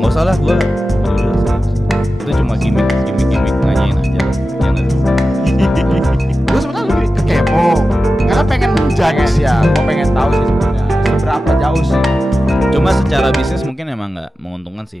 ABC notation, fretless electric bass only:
X:1
M:4/4
L:1/16
Q:"Swing 16ths" 1/4=105
K:Gdor
V:1 name="Fretless electric bass" clef=bass
G,,,4- G,,, z G,,,3 G,,, G,,,4- G,,, z | C,,4- C,, z C,,3 C,, C,,4- C,, z | C,,4- C,, z C,,2 B,,,2 C,,3 G,,, z2 | G,,,4- G,,, z G,,,3 G,,, G,,,4- G,,, z |
G,,,4- G,,, z G,,,3 G,,, G,,,4- G,,, z | C,,4- C,, z C,,3 C,, C,,4- C,, z |]